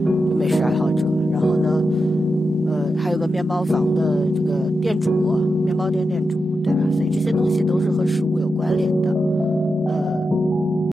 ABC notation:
X:1
M:4/4
L:1/16
Q:"Swing 16ths" 1/4=66
K:G#m
V:1 name="Tine electric piano"
z16 | z16 | z6 c2 d e2 f f a g2 |]
V:2 name="Tine electric piano" clef=bass
[D,F,G,B,F]2 [D,F,G,B,D]3 z [D,F,G,B,F]6 z4 | [D,F,G,B,F]4- [D,F,G,B,F] z [D,F,G,B,F]6 z [D,F,G,B,C]2 z | [D,F,G,B,F]4- [D,F,G,B,F] z [D,F,G,B,F]6 z [D,F,G,B,F]2 z |]